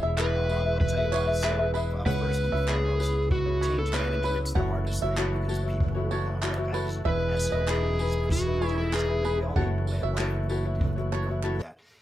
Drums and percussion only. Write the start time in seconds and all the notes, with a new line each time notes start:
0.18 clap
0.49 tambourine
0.81 kick
1.12 clap, tambourine
1.43 clap
1.75 tambourine
2.06 kick, crash
2.37 tambourine
2.68 clap
3.00 tambourine
3.31 kick
3.62 tambourine
3.93 clap
4.25 tambourine
4.55 kick
4.87 tambourine
5.17 clap
5.49 tambourine
5.80 kick
6.11 tambourine
6.42 clap
6.74 tambourine
7.05 kick
7.37 tambourine
7.67 clap
7.99 tambourine
8.31 kick
8.62 tambourine
8.93 clap
9.25 tambourine
9.56 kick
9.87 tambourine
10.17 clap
10.49 tambourine
10.81 kick
11.13 clap
11.43 clap